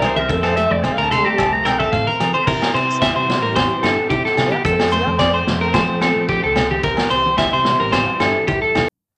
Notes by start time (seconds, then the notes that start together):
Already playing: C2 E3 G3 C4 A#4
0.02 E4 C5, cross-stick, closed hi-hat, high conga, low conga, low agogo
0.16 C2 A#4 E5, high conga
0.29 F2 F3 A3 C4 A4, muted clean electric guitar stroke, kick
0.43 A4 C5, cross-stick, low agogo
0.56 A3 E5, closed hi-hat
0.70 F2 D5, muted clean electric guitar stroke, high conga
0.83 C4 C5, kick, cross-stick, low conga, low agogo
0.93 F5
0.98 D2 A#4
1.03 A5
1.11 A3 A4 C6, closed hi-hat, low conga
1.25 G4 A#5
1.38 C2 A3 A5, kick, cross-stick, low agogo
1.53 A#5
1.65 C4 A#4 G5, cross-stick, closed hi-hat, low conga, low agogo
1.79 A4 E5, kick
1.92 A2 C4 F5, kick
2.07 A#4, high conga
2.20 F3 C4, cross-stick, closed hi-hat, high conga, low conga, low agogo
2.34 C5, high conga
2.47 C3 E3 G3 C4 E4 A#4, kick, crash
2.62 snare, low agogo
2.74 C3 C4 C5
3.02 E4 E5, kick, snare, low agogo
3.16 C3 C5
3.29 C4, snare, low conga
3.42 A2 A#4
3.56 C4 C5, kick, snare, high conga, low agogo
3.83 G2 E4 A4, snare, low agogo
4.10 C3 E4 G4, kick
4.25 A4, snare
4.37 C3 E4, snare, low conga, low agogo
4.52 G4, high conga
4.65 F2 F3 A3 C4 A4, kick
4.79 snare, low agogo
4.92 A3 C5
5.07 F2, high conga
5.19 C4 D5, kick, snare, low agogo
5.34 C5
5.47 F2 A3, snare, low conga
5.61 A#4
5.74 F3 A3 C5, kick, snare, high conga, low agogo
5.89 F3
6.01 C4 A4, snare, low agogo
6.16 F3
6.29 G4, kick
6.44 C#2 A4
6.56 C4, snare, low conga, low agogo
6.71 G4, high conga
6.82 C2 E3 G3 A#4, muted steel-string acoustic guitar stroke, kick
6.97 snare, low agogo
7.10 C2 C4 C5
7.26 high conga
7.38 E4 E5, kick, snare, low agogo
7.53 C3 C5
7.65 C4, snare, low conga
7.80 A1 A#4
7.92 C4 C5, kick, snare, high conga, low agogo
8.20 G2 E4 A4, snare, low agogo
8.47 C2 E4 G4, kick
8.62 A4
8.75 E2 E4, snare, low conga, low agogo